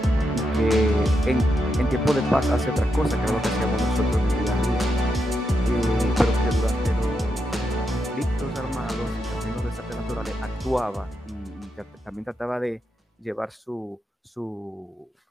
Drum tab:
HH |xxxxxxoxxxxxxxox|xxxxxxoxxxxxxxox|xxxxxxoxxxxxxxox|xxxxxxoxxxxxxxox|
SH |----------------|xx-xxx-xxx-xxx-x|xx-xxx-xxx-xxx-x|xx-xxx-xxx-xxx-x|
CP |----x-------x---|----x-------x---|----x-------x---|----x-------x---|
SD |---oo-------o---|----o-------o---|---oo-------o---|----o-------o---|
BD |o-----o-o-o-----|o-------o-----o-|o-----o-o-o-----|o-------o-----o-|

HH |xxxxxxoxxxxxxxox|
SH |xx-xxx-xxx-xxx-x|
CP |----x-------x---|
SD |---oo-------o---|
BD |o-----o-o-o-----|